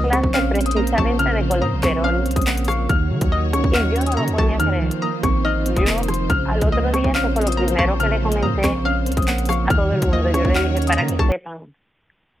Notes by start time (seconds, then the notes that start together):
Already playing: C#2 C#3 F3 A#3 F4 C5 D#5
0.12 C4 C#6, cross-stick, closed hi-hat
0.23 A#1, kick
0.34 C#4 F5 F6, clap
0.55 C4, closed hi-hat
0.61 closed hi-hat
0.66 D#6, closed hi-hat
0.71 closed hi-hat
0.77 A#3 A#5
0.87 closed hi-hat
0.98 A#1 F3 A5 C#6, kick, cross-stick
1.19 C#3 F6, closed hi-hat
1.41 F3
1.51 closed hi-hat
1.62 A#2 A#3 A#5 D#6
1.72 A#1
1.83 A#1 C4 C#6, kick, cross-stick, clap, closed hi-hat
2.04 C#4 F5 F6
2.26 C2 C4, closed hi-hat
2.31 closed hi-hat
2.36 A#1 D#6, kick, closed hi-hat
2.42 closed hi-hat
2.47 A#3 F#5, clap, closed hi-hat
2.57 closed hi-hat
2.65 F3 F5 C#6, cross-stick, closed hi-hat, open hi-hat
2.72 closed hi-hat
2.89 D#2 D#3 F#4 C#5 F6, kick, closed hi-hat
3.10 D#3 F#3
3.21 D#2, kick, closed hi-hat
3.32 A#3 D#5 D#6
3.53 C#2 C#4 C#6, cross-stick, closed hi-hat
3.64 D#2, kick
3.74 D#4 F#5 F6, clap
3.96 C#4, closed hi-hat
4.01 closed hi-hat
4.06 D#6, closed hi-hat
4.12 closed hi-hat
4.17 D#3 A#3 A#5
4.28 D#2, closed hi-hat
4.38 C2 F#3 A5 C#6, kick, cross-stick
4.60 F2 D#3 F4 C5 F6, closed hi-hat
4.76 C2
4.80 F3
4.91 closed hi-hat
5.02 A#3 A#5 D#6
5.23 A1 C4 C#6, kick, cross-stick, closed hi-hat
5.45 D#4 D#5 F6
5.66 C4, closed hi-hat
5.77 F1 D#6, kick, closed hi-hat
5.87 A#3, clap, closed hi-hat
5.98 closed hi-hat
6.03 closed hi-hat
6.08 F3 C6, cross-stick, closed hi-hat
6.14 closed hi-hat
6.30 A#1 C#3 F4 F6, kick, closed hi-hat
6.51 F3
6.61 C#2, kick, closed hi-hat
6.72 A#3 D#5 D#6
6.93 C4 C#6, cross-stick, closed hi-hat
7.04 A#1, kick
7.15 C#4 F5 F6, clap
7.36 C4, closed hi-hat
7.41 closed hi-hat
7.47 D#6, closed hi-hat
7.52 closed hi-hat
7.57 A#3 A#5
7.68 closed hi-hat
7.79 A#1 F3 A5 C#6, kick, cross-stick
8.00 C#3 F6, closed hi-hat
8.22 F3
8.32 closed hi-hat
8.43 A#2 A#3 A#5 D#6
8.53 A#1
8.64 A#1 C4 C#6, kick, cross-stick, clap, closed hi-hat
8.85 C#4 F5 F6
9.06 C2 C4, closed hi-hat
9.12 closed hi-hat
9.17 A#1 D#6, kick, closed hi-hat
9.22 closed hi-hat
9.28 A#3 F#5, clap, closed hi-hat
9.38 closed hi-hat
9.45 F3 F5 C#6, cross-stick, closed hi-hat, open hi-hat
9.53 closed hi-hat
9.70 D#2 D#3 A#3 F#4 C#5 F6, kick, closed hi-hat
9.91 D#3 F#3
10.02 D#2, kick, closed hi-hat
10.13 A#3 D#5 D#6
10.34 C#2 C#4 C#6, cross-stick, closed hi-hat
10.45 D#2, kick
10.55 D#4 F#5 F6, clap
10.77 C#4, closed hi-hat
10.82 closed hi-hat
10.87 D#6, closed hi-hat
10.93 closed hi-hat
10.98 D#3 A#3 A#5
11.08 D#2, closed hi-hat
11.19 C2 F#3 A5 C#6, kick, cross-stick